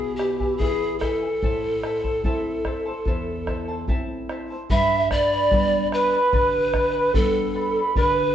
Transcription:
Already playing: B2 E4 G#4 B4 E5 G#5
0.16 E4 G4 B4 E5, bombo rim
0.20 G#5
0.40 E4 B4 G#5, bombo low
0.58 E3 B3 E4 G#4 B4 E5 G#5, bombo low
0.99 E4 A4 B4 E5, bombo rim, bombo low
1.03 G#5
1.22 E4 B4 G#5
1.42 A2 E4 A4 C5 E5 A5, bombo low
1.83 E4 C5 E5 A5, bombo rim
2.04 E4 C5 A5, bombo low
2.24 A3 C4 E4 A4 C5 E5 A5, bombo low
2.65 E4 C5 E5 A5, bombo rim, bombo low
2.86 E4 C5 A5
3.05 E2 E4 A4 C5 E5 A5, bombo low
3.47 E4 C5 E5 A5, bombo rim, bombo low
3.68 E4 C5 A5
3.87 A3 C4 E4 A4 C5 E5 A5, bombo low
4.29 E4 C5 E5 A5, bombo rim
4.50 E4 C5 A5
4.69 G2 G4 B4 D5 E5 G5 B5, bombo low
5.11 B4 D5 G5 B5, bombo rim, bombo low
5.31 B4 D5 B5
5.51 G3 B3 D4 G4 B4 D5 G5 B5, bombo low
5.92 B4 D5 G5 B5, bombo rim
6.12 B4 D5 B5
6.33 D3 G4 B4 D5 G5 B5, bombo low
6.73 B4 D5 G5 B5, bombo rim, bombo low
6.93 B4 D5 B5
7.13 G3 B3 D4 G4 A4 B4 D5 G5 B5, bombo low
7.54 B4 D5 G5 B5
7.75 B4 D5 B5
7.96 D3 G4 A#4 B4 D5 G5 B5, bombo low
8.07 B4

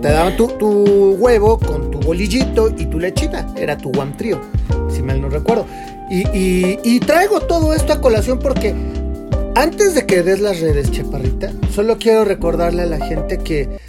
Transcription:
Already playing: D3 A#3 F4 G4 D#5
0.08 F1 C4 D#4 D5 G5, kick, closed hi-hat
0.13 G#4
0.42 B4
0.48 C5, closed hi-hat
0.71 closed hi-hat
0.86 snare, closed hi-hat
1.25 G#1 G#4, closed hi-hat
1.46 kick, closed hi-hat
1.62 A#1 C4 D4 F4 G#4 A#4, kick, closed hi-hat
2.01 A#1, kick, closed hi-hat
2.25 closed hi-hat
2.40 C2 A#3 D4 E4 G4 E5, snare, closed hi-hat
2.79 C2, closed hi-hat
3.15 F1 G#3 C4 D#4 D5, kick, closed hi-hat
3.20 G5
3.55 C5, closed hi-hat
3.79 closed hi-hat
3.94 snare, closed hi-hat
4.27 A#4
4.32 G#4, closed hi-hat
4.54 D#1, kick, closed hi-hat
4.70 D#2 A#3 D4 F4 A#4, kick, closed hi-hat
4.75 G4
5.09 C2, kick, closed hi-hat
5.33 closed hi-hat
5.48 G5, snare, closed hi-hat
5.88 closed hi-hat
6.24 F1 C4 D#4 G4 D#5, kick, closed hi-hat
6.29 G#4
6.63 D5, closed hi-hat
6.87 closed hi-hat
7.02 snare, closed hi-hat
7.40 G#1 C5, closed hi-hat
7.62 kick, closed hi-hat
7.77 A#1 C4 C#4 F4 G#4 D5, kick, closed hi-hat
7.86 D4
8.17 A#1, kick, closed hi-hat
8.41 closed hi-hat
8.55 C2 A#3 D4 E4 G4 E5, snare, closed hi-hat
8.95 C2, closed hi-hat
9.30 F1 G#3 C4 D#4 D5, kick, closed hi-hat
9.35 G4
9.72 closed hi-hat
9.94 closed hi-hat
10.09 C5, snare, closed hi-hat
10.47 closed hi-hat
10.70 D#1, kick, closed hi-hat
10.83 F1 G#3 A#3 D#4 F4, kick, closed hi-hat
10.89 F#4
10.95 G4
11.24 D1, kick, closed hi-hat
11.48 closed hi-hat
11.63 kick, snare
12.38 F1 G#3 C4 D#4
12.44 G4
12.79 C5
13.01 F5
13.17 D5

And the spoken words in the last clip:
Te daban tu, tu, huevo con tu bolillito y tu lechita. Era tu guam trío. Si mal no recuerdo. Y, y, y traigo todo esto a colación porque antes de que des las redes, chaparrita, solo quiero recordarle a la gente que